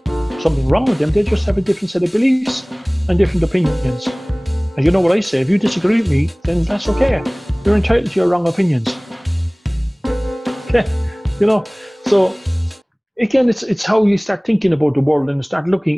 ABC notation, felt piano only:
X:1
M:4/4
L:1/8
Q:"Swing 16ths" 1/4=75
K:Am
V:1 name="Felt piano"
[DFA] z6 z | z [CAB]6- [CAB] | z [DFA] z6 | z [CAB]6- [CAB] |]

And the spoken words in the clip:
something wrong with them. They just have a different set of beliefs and different opinions. And you know what I say? If you disagree with me, then that's okay. You're entitled to your wrong opinions. Okay, you know, so again, it's it's how you start thinking about the world and start looking.